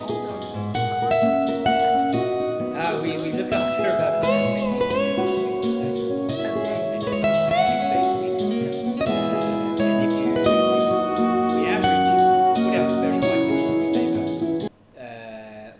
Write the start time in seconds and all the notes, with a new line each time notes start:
Already playing: G#3 B3 D#4
0.08 G#4, tambourine
0.29 F#2, tambourine
0.42 tambourine
0.54 G#2
0.74 A#2 A#4 F#5, tambourine
1.02 A#4
1.11 E5, tambourine
1.22 A#3 C#4
1.47 A#4, tambourine
1.66 A#3 A#4 F#5, tambourine
1.79 tambourine
1.94 C#4
2.12 B2 F#4 D#5, tambourine
2.40 D#4
2.60 F#3 B3
2.84 F#4, tambourine
3.06 F#3 D#4
3.19 tambourine
3.32 B3, tambourine
3.52 E2 B3 E5, tambourine
3.79 G#4
3.88 tambourine
3.99 E3, tambourine
4.23 G#3 C#5, tambourine
4.45 B2
4.58 tambourine
4.68 B3 B4
4.81 B4
4.90 F#2 C#4 C#5, tambourine
5.17 F#4
5.26 tambourine
5.37 F#3, tambourine
5.62 A#3, tambourine
5.83 C#3
5.96 tambourine
6.10 C#4
6.29 C#3 E4 E5, tambourine
6.55 G#4
6.65 tambourine
6.75 E3, tambourine
7.00 G#3 C#5, tambourine
7.07 B4
7.12 C#5
7.22 D#3 E5
7.34 tambourine
7.48 E3 F#5
7.67 F#2 B3, tambourine
7.79 C#4, tambourine
7.94 F#4
8.03 tambourine
8.13 F#3, tambourine
8.26 tambourine
8.39 G#3, tambourine
8.50 A#3
8.61 C#3
8.72 tambourine
8.86 B3, tambourine
8.97 C#4
9.01 D#5
9.06 E2 E3 G#3 B3 E4 G#4 E5, tambourine
9.33 G#4
9.41 tambourine
9.52 E3, tambourine
9.77 G#3 C#5, tambourine
9.98 B2
10.10 tambourine
10.25 B3
10.36 B4
10.44 F#2 F#3 A#3 D#4 F#4 D#5, tambourine
10.71 F#4
10.80 tambourine
10.90 F#3, tambourine
11.16 A#3, tambourine
11.37 F#2
11.49 tambourine
11.64 D#4
11.82 F#2 C#4 F#4 F#5, tambourine
12.10 F#4
12.18 tambourine
12.30 F#3, tambourine
12.55 A#3 D#5, tambourine
12.76 C#3
12.89 tambourine
13.02 C#4
13.12 C#5
13.22 C#3 E4 C#5, tambourine
13.50 G#4
13.58 tambourine
13.69 E3
13.81 tambourine
13.93 B3, tambourine
14.04 tambourine
14.14 G#2, tambourine
14.27 tambourine
14.40 E4, tambourine
14.60 C#3 G#3 E4 G#4, tambourine